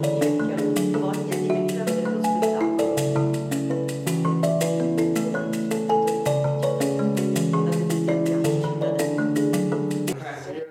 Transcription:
0.00 0.22 D3 medium
0.00 0.58 C#5 medium
0.00 0.59 D5 medium
0.00 maracas medium
0.21 0.58 D4 medium
0.21 0.56 D4 medium
0.21 0.77 A4 medium
0.21 maracas medium
0.40 0.77 A3 medium
0.57 1.13 D4 medium
0.57 0.95 G#4 medium
0.57 maracas medium
0.76 1.13 F#3 medium
0.76 maracas medium
0.94 1.31 F#3 medium
0.94 1.50 A4 medium
1.14 maracas medium
1.31 1.68 F#4 medium
1.31 maracas medium
1.50 1.87 F#4 medium
1.50 2.05 E5 medium
1.69 maracas medium
1.87 2.24 A3 medium
1.87 2.24 B4 medium
1.87 maracas medium
2.05 2.42 A3 medium
2.24 2.79 G#5 medium
2.24 maracas medium
2.42 2.79 A4 medium
2.42 2.78 A4 medium
2.42 2.97 E5 medium
2.42 maracas medium
2.61 2.97 E4 medium
2.79 3.34 A4 medium
2.79 3.15 D5 medium
2.79 maracas medium
2.97 3.33 C#3 medium
2.97 maracas medium
3.15 3.52 C#3 medium
3.15 3.70 E4 medium
3.34 maracas medium
3.51 3.88 C#4 medium
3.51 maracas medium
3.70 4.07 C#4 medium
3.70 4.25 B4 medium
3.89 maracas medium
4.06 4.43 E3 medium
4.06 4.43 F#4 medium
4.06 maracas medium
4.25 4.61 E3 medium
4.43 4.98 D5 medium
4.43 4.98 E5 medium
4.43 maracas medium
4.61 4.98 E4 medium
4.61 4.97 E4 medium
4.61 5.16 B4 medium
4.61 maracas medium
4.80 5.16 B3 medium
4.98 5.53 E4 medium
4.98 5.34 A4 medium
4.98 maracas medium
5.16 5.53 A3 medium
5.16 maracas medium
5.34 5.71 A3 medium
5.34 5.89 C#5 medium
5.53 maracas medium
5.71 6.08 A4 medium
5.71 maracas medium
5.89 6.26 A4 medium
5.89 6.44 G#5 medium
6.08 maracas medium
6.26 6.62 C#3 medium
6.26 6.63 D5 medium
6.26 maracas medium
6.44 6.81 C#3 medium
6.63 7.17 B4 medium
6.63 7.18 C#5 medium
6.63 maracas medium
6.80 7.17 C#4 medium
6.80 7.35 G#4 medium
6.80 maracas medium
6.99 7.35 G#3 medium
7.17 7.72 C#4 medium
7.17 7.54 F#4 medium
7.17 maracas medium
7.36 7.72 E3 medium
7.36 maracas medium
7.53 7.90 E3 medium
7.53 8.08 G#4 medium
7.72 maracas medium
7.90 8.26 E4 medium
7.90 maracas medium
8.08 8.45 E4 medium
8.08 8.63 D5 medium
8.26 maracas medium
8.44 8.81 D3 medium
8.44 8.81 A4 medium
8.44 maracas medium
8.64 9.00 D3 medium
8.81 9.36 C#5 medium
8.81 9.36 D5 medium
8.99 9.36 D4 medium
8.99 9.35 D4 medium
8.99 9.54 A4 medium
8.99 maracas medium
9.18 9.55 A3 medium
9.36 9.91 D4 medium
9.36 9.73 G#4 medium
9.36 maracas medium
9.53 9.90 F#3 medium
9.53 maracas medium
9.72 10.09 F#3 medium
9.72 10.13 A4 medium
9.91 maracas medium
10.08 10.13 F#4 medium
10.08 maracas medium

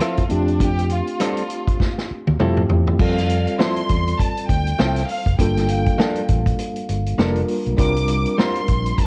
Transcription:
0.00 0.22 F3 medium
0.00 0.26 A3 medium
0.00 0.26 C4 medium
0.00 0.22 C4 medium
0.00 0.27 D4 soft
0.00 0.23 E4 medium
0.00 0.27 F4 medium
0.00 0.23 A4 medium
0.00 0.27 E5 soft
0.00 cross-stick loud
0.00 closed hi-hat medium
0.17 kick medium
0.17 cross-stick soft
0.17 closed hi-hat medium
0.29 1.00 F2 medium
0.29 2.35 A3 medium
0.29 2.35 C4 medium
0.29 2.36 D4 soft
0.29 0.59 D4 medium
0.29 2.36 F4 medium
0.29 2.36 G4 medium
0.29 closed hi-hat medium
0.48 closed hi-hat soft
0.60 0.91 G4 medium
0.60 kick medium
0.60 closed hi-hat medium
0.79 cross-stick soft
0.79 closed hi-hat soft
0.90 2.06 F4 medium
0.90 closed hi-hat medium
1.07 closed hi-hat soft
1.20 1.42 G3 medium
1.20 1.42 C4 medium
1.20 1.42 D4 medium
1.20 1.42 A4 medium
1.20 cross-stick loud
1.20 closed hi-hat medium
1.37 closed hi-hat soft
1.50 closed hi-hat medium
1.68 kick medium
1.68 closed hi-hat soft
1.80 kick medium
1.80 snare medium
1.98 snare soft
2.11 muted fingered electric bass stroke soft
2.27 2.37 D2 medium
2.27 high tom medium
2.40 2.63 F2 medium
2.40 2.61 G3 medium
2.40 2.99 A3 medium
2.40 2.98 C4 medium
2.40 2.62 C4 medium
2.40 3.00 E4 medium
2.40 2.62 E4 medium
2.40 2.99 F4 medium
2.40 3.00 G4 medium
2.40 2.62 A4 medium
2.40 mid tom medium
2.57 mid tom medium
2.70 2.93 E2 medium
2.70 floor tom medium
2.87 floor tom medium
2.99 3.46 F2 medium
2.99 5.34 G3 medium
2.99 5.35 C4 medium
2.99 5.35 F4 medium
2.99 5.36 A4 medium
2.99 4.69 D5 medium
2.99 3.56 F5 medium
2.99 kick loud
2.99 crash medium
3.18 snare soft
3.18 closed hi-hat soft
3.29 closed hi-hat medium
3.47 closed hi-hat soft
3.59 3.81 F3 medium
3.59 3.81 C4 medium
3.59 3.81 E4 medium
3.59 3.82 A4 medium
3.59 4.16 C6 loud
3.59 snare loud
3.76 closed hi-hat medium
3.89 4.13 E2 medium
3.89 kick medium
3.89 closed hi-hat medium
4.07 closed hi-hat soft
4.19 4.49 A5 medium
4.19 kick medium
4.19 closed hi-hat medium
4.37 closed hi-hat medium
4.49 4.72 D2 medium
4.49 5.05 G5 loud
4.49 kick medium
4.49 closed hi-hat medium
4.67 closed hi-hat soft
4.79 5.03 C2 medium
4.79 5.01 F3 medium
4.79 5.01 C4 medium
4.79 5.01 E4 medium
4.79 5.01 A4 medium
4.79 snare loud
4.96 snare soft
4.96 closed hi-hat medium
5.08 5.39 F5 medium
5.08 open hi-hat medium
5.26 5.36 F#1 medium
5.26 kick medium
5.26 closed hi-hat soft
5.38 5.85 G1 medium
5.38 7.14 G3 medium
5.38 7.15 A#3 medium
5.38 7.15 D4 medium
5.38 7.16 F4 medium
5.38 7.16 A4 medium
5.38 6.25 G5 medium
5.38 kick loud
5.38 closed hi-hat medium
5.57 snare soft
5.57 closed hi-hat medium
5.68 7.38 F5 medium
5.68 closed hi-hat medium
5.86 kick medium
5.86 closed hi-hat soft
5.98 6.20 F3 medium
5.98 6.20 A#3 medium
5.98 6.21 D4 medium
5.98 6.21 A4 medium
5.98 snare loud
6.15 closed hi-hat medium
6.28 6.52 A1 medium
6.28 kick medium
6.28 closed hi-hat medium
6.46 kick loud
6.46 closed hi-hat soft
6.58 closed hi-hat medium
6.76 closed hi-hat soft
6.89 7.12 G1 medium
6.89 closed hi-hat medium
7.06 closed hi-hat soft
7.18 7.42 F1 medium
7.18 7.40 F3 medium
7.18 7.76 G3 medium
7.18 7.78 A#3 soft
7.18 7.40 A#3 medium
7.18 7.78 D4 medium
7.18 7.41 D4 medium
7.18 7.78 F4 medium
7.18 7.41 A4 medium
7.18 7.78 A#4 medium
7.18 snare loud
7.35 closed hi-hat medium
7.48 open hi-hat medium
7.66 7.76 B1 medium
7.66 closed hi-hat soft
7.78 8.25 C2 medium
7.78 9.06 G3 medium
7.78 9.06 C4 medium
7.78 9.06 D4 medium
7.78 9.06 F4 medium
7.78 9.06 A#4 medium
7.78 8.35 D6 loud
7.78 kick loud
7.78 closed hi-hat medium
7.96 closed hi-hat medium
8.08 9.06 A#4 medium
8.08 closed hi-hat medium
8.25 closed hi-hat soft
8.38 8.60 G3 medium
8.38 8.60 C4 medium
8.38 8.60 F4 medium
8.38 8.60 A#4 medium
8.38 8.99 C6 loud
8.38 snare loud
8.55 closed hi-hat medium
8.68 8.92 A#1 medium
8.68 kick medium
8.68 closed hi-hat medium
8.86 closed hi-hat medium
8.98 9.06 A5 loud
8.98 kick medium
8.98 closed hi-hat medium

